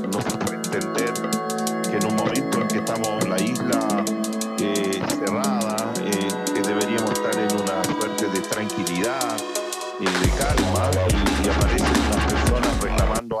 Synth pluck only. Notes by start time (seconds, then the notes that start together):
0.47 F#3
0.64 F#3
0.98 C#4
1.16 G#3
1.33 A3
1.84 F#3
2.01 F#3
2.36 C#4
2.53 G#3
2.70 A3
3.21 F#3
3.38 F#3
3.73 C#4
3.90 G#3
4.07 A3
4.58 F#3
4.76 F#3
5.10 D4
5.27 G#3
5.44 G#3
5.95 F#3
6.13 F#3
6.47 D4
6.64 G#3
6.81 G#3
7.33 F#3
7.50 F#3
7.84 D4
8.01 G#3
8.18 G#3
8.70 F#3
8.87 F#3
9.21 D4
9.38 G#3
9.55 G#3
10.07 F#3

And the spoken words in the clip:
no se puede entender que en un momento en que estamos la isla eh, cerrada, eh, deberíamos estar en una suerte de tranquilidad, eh, de calma, y, aparecen unas personas reclamando